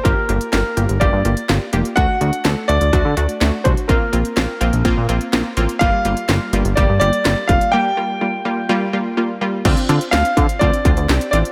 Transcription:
<<
  \new Staff \with { instrumentName = "Grand piano" } { \time 4/4 \key g \minor \tempo 4 = 125 bes'4 bes'4 d''4. r8 | fis''4. d''2 c''8 | bes'2 r2 | f''4. r8 d''8 d''4 f''8 |
g''2. r4 | r4 f''4 d''4. d''8 | }
  \new Staff \with { instrumentName = "Synth pluck" } { \time 4/4 \key g \minor <bes f' g'>8 <bes f' g'>8 <bes f' g'>8 <bes f' g'>8 <bes f' g'>8 <bes f' g'>8 <bes f' g'>8 <bes f' g'>8 | <a d' fis'>8 <a d' fis'>8 <a d' a'>8 <a d' fis'>8 <a d' fis'>8 <a d' fis'>8 <a d' fis'>8 <a d' fis'>8 | <bes c' f'>8 <bes c' f'>8 <bes c' f'>8 <bes c' f'>8 <bes c' f'>8 <bes c' f'>8 <bes c' f'>8 <bes c' f'>8 | <g bes f'>8 <g bes f'>8 <g bes f'>8 <g bes f'>8 <g bes g'>8 <g bes g'>8 <g bes f'>8 <g bes f'>8 |
<g bes g'>8 <g bes f'>8 <g bes f'>8 <g bes f'>8 <g bes f'>8 <g bes f'>8 <g bes f'>8 <g bes f'>8 | <c' d' f'>8 <c' d' f'>8 <c' d' f'>8 <c' d' f'>8 <c' d' f'>8 <c' d' f'>8 <c' d' g'>8 <c' d' f'>8 | }
  \new Staff \with { instrumentName = "Analog synth bass" } { \clef bass \time 4/4 \key g \minor g,,16 r16 g,,16 r16 g,,16 r16 g,,16 g,,16 g,,16 g,16 g,,16 r16 g,,16 r16 f,,16 r16 | d,16 r16 d,16 r16 d,16 r16 d,16 d,16 d,16 d16 d,16 r16 d,16 r16 c,16 r16 | bes,,16 r16 bes,,16 r16 bes,,16 r16 bes,,16 bes,,16 bes,,16 bes,16 bes,,16 r16 bes,,16 r16 a,,16 r16 | g,,16 r16 g,,16 r16 g,,16 r16 g,,16 g,,16 g,,16 g,16 g,,16 r16 g,,16 r16 f,,16 r16 |
r1 | d,16 r16 d16 r16 d,16 r16 d16 r16 d,16 r16 d,16 d,16 c,16 r16 a,,16 r16 | }
  \new DrumStaff \with { instrumentName = "Drums" } \drummode { \time 4/4 <hh bd>8 hh16 hh16 <hh sn>8 hh16 hh16 <hh bd>8 hh16 hh16 <hh sn>8 hh16 hh16 | <hh bd>8 hh16 hh16 <hh sn>8 hh16 hh16 <hh bd>8 hh16 hh16 <hh sn>8 <hh bd>16 hh16 | <hh bd>8 hh16 hh16 <hh sn>8 hh16 hh16 <hh bd>8 hh16 hh16 <hh sn>8 hh16 hh16 | <hh bd>8 hh16 hh16 <hh sn>8 hh16 hh16 <hh bd>8 hh16 hh16 <hh sn>8 <hh bd>16 hh16 |
r4 r4 r4 r4 | <cymc hh bd>16 hh16 hh16 hh16 <hh sn>16 hh16 <hh bd>16 hh16 <hh bd>16 hh16 <hh bd>16 hh16 <hh sn>16 hh16 hh16 hh16 | }
>>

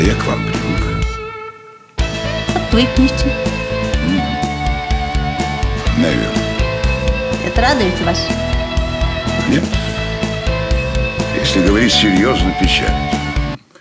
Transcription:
<<
  \new Staff \with { instrumentName = "Lead electric guitar" } { \time 4/4 \key c \major \tempo 4 = 124 a'2. r4 | \key a \dorian e''8 e''4 c''2 c''8 | d''8 fis''2. r8 | e''8 e''4 c''2 c''8 |
d''8 e''2. r8 | e''8 e''4 c''2 c''8 | d''8 fis''2. r8 | }
  \new Staff \with { instrumentName = "Distorted electric guitar" } { \clef bass \time 4/4 \key c \major <a, e a>8 <a, e>8 <a, e a>8 <a, e>8 r2 | \key a \dorian <a, e a>4. <a, e a>4. <a, e a>4 | <d a d'>4. <d a d'>4. <d a d'>4 | <a, e a>4. <a, e a>4. <a, e a>8 <e, b, e>8~ |
<e, b, e>4 <e, b, e>4. <e, b, e>4 r8 | <a, e a>4. <a, e a>4. <a, e a>4 | <d a d'>4. <d a d'>4. <d a d'>4 | }
  \new Staff \with { instrumentName = "Picked electric bass" } { \clef bass \time 4/4 \key c \major a,,8 a,,8 a,,8 fis,,8 r2 | \key a \dorian a,,8 a,,8 a,,8 a,,8 c,4 a,,8 a,,8 | d,8 d,8 d,4 d,8 d,8 d,8 g,,8 | a,,8 a,,8 a,,8 a,,8 c,4 a,,8 e,,8 |
e,,8 e,,8 e,,4 e,,8 e,,8 e,,8 e,8 | a,,8 a,,8 a,,8 a,,8 c,4 a,,8 c,8 | d,8 d,8 d,4 d,8 d,8 d,8 d8 | }
  \new DrumStaff \with { instrumentName = "Drums" } \drummode { \time 4/4 <hho bd>16 sn16 hho8 <hho sn>8 <hho bd>8 <cymc bd>4 r4 | <cymc bd>16 sn8. <hho sn>8 bd8 <hho bd>8 bd8 <hho sn>8. sn16 | <hho bd>16 sn8. <hho sn>8 bd8 <hho bd>8 bd8 <hho sn>8 bd16 sn16 | <hho bd>4 <hho sn>8 bd8 <hho bd>8 bd8 <hho sn>8 bd16 sn16 |
hho16 sn8. <hho sn>8 bd8 <hho bd>8 bd8 sn16 sn16 sn16 sn16 | <cymc bd>16 sn8. <hho sn>8 bd8 <hho bd>8 bd8 <hho sn>4 | <hho bd>16 sn8. <hho sn>8 bd8 <hho bd>8 bd8 <hho sn>8 bd8 | }
>>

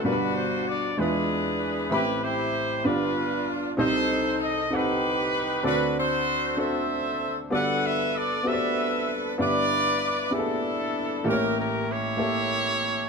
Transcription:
<<
  \new Staff \with { instrumentName = "Horn section" } { \time 6/8 \key g \major \tempo 4. = 64 << { b'8 c''8 d''8 b'4. | b'8 c''4 b'4 r8 | c''4 ees''8 b'4. | b'8 c''4 e''4. |
fis''8 e''8 d''8 e''4 r8 | d''4. a'4. | bes'8 bes'8 cis''2 | } \\ { <d' fis'>4. <d' gis'>4. | <e' g'>8 <e' g'>4 <d' f'>4. | <ees' a'>4. <ees' g'>4. | fis'8 <fis' a'>4 <a' c''>4. |
<a' b'>4. <a' b'>4. | b'4. <d' e'>4. | <cis' g'>4 <e' g'>2 | } >> }
  \new Staff \with { instrumentName = "Upright piano" } { \time 6/8 \key g \major << { a'16 r2 r8. | r2. | r2. | r2. |
r2. | r2. | r2. | } \\ { <b, g d' fis' bes' b''>4 r8 <gis d' e' f' b'>4 r8 | <a c' e' g' b''>4 r8 <b d' f' g' d''>4 r8 | <c' ees' g' a' ees''>4 r8 <c' ees' g' a' fis''>4 r8 | <c' d' fis' a' d''>4 r8 <c' d' fis' a' c''>4 r8 |
<b fis' g' a' d''>4 r8 <b fis' g' a' c'' d''>4 r8 | <b d' e' g' d''>4 r8 <b d' e' g' aes' a'>4 r8 | <a bes e' g' bes' cis''>4 r8 <bes e' g' a' cis''>4 r8 | } >> }
  \new Staff \with { instrumentName = "Upright piano" } { \clef bass \time 6/8 \key g \major <g,, g,>4. <e, e>4. | <a,, a,>4. <g,, g,>4. | <c, c>2. | <d, d>2. |
<g,, g,>2. | <g,, g,>2. | <a,, a,>2. | }
>>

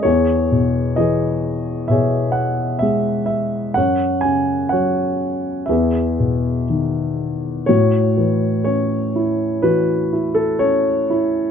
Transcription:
<<
  \new Staff \with { instrumentName = "Grand piano" } { \time 4/4 \key a \lydian \tempo 4 = 62 << { cis''4 dis''4 e''8 fis''8 e''8 e''8 | fis''8 gis''8 fis''4 e''4 r4 | cis''4 cis''4 b'8. a'16 cis''4 | } \\ { gis'4 <gis' b'>4 <gis' cis''>2 | cis''4 cis''4 <gis' b'>2 | fis'2 fis'2 | } >> }
  \new Staff \with { instrumentName = "Grand piano" } { \clef bass \time 4/4 \key a \lydian e,8 b,8 e4 b,4 gis4 | fis,8 cis8 fis4 e,8 b,8 dis4 | a,8 e8 cis'8 e'8 e8 e'8 cis'8 e'8 | }
>>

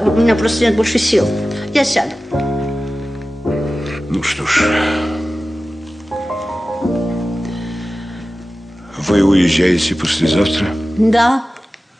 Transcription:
\new Staff \with { instrumentName = "Grand piano" } { \time 6/8 \key aes \major \tempo 4. = 53 << { r2. | r2. | r2 <c'' aes''>16 <ees'' c'''>16 bes''16 <c'' aes''>16~ | <c'' aes''>16 r2 r8. |
r2. | } \\ { <ees, ees ees' g' bes' ees''>4. <aes,, aes, ges' aes' c'' ees''>4. | <des, des f' aes' des'' f''>4. <d, d f' aes' b' d''>4. | <ees, ees ees' aes' c'' ees''>2. | <bes,, bes, d' f' bes' d''>2. |
<ees, ees ees' aes' c'' ees''>4. <ees, ees ees' g' bes' des'' ees''>4. | } >> }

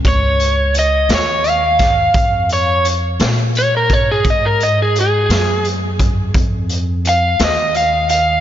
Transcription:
<<
  \new Staff \with { instrumentName = "Overdriven electric guitar" } { \time 12/8 \key des \major \tempo 4. = 57 des''4 ees''8 des''8 f''4. des''8 r4 des''16 bes'16 des''16 aes'16 | ees''16 bes'16 ees''16 aes'16 aes'4 r2 f''8 ees''8 f''8 f''8 | }
  \new Staff \with { instrumentName = "Upright bass" } { \clef bass \time 12/8 \key des \major des,4. ees,4. f,4. bes,4. | aes,4. ges,4. f,4. ees,4. | }
  \new DrumStaff \with { instrumentName = "Drums" } \drummode { \time 12/8 <hh bd>8 hh8 hh8 <hh sn>8 hh8 <hh bd sn>8 <hh bd>8 hh8 hh8 <hh sn>8 hh8 <hh bd>8 | <hh bd>8 hh8 hh8 <hh sn>8 hh8 <hh bd>8 <hh bd>8 hh8 hh8 <hh sn>8 hh8 hh8 | }
>>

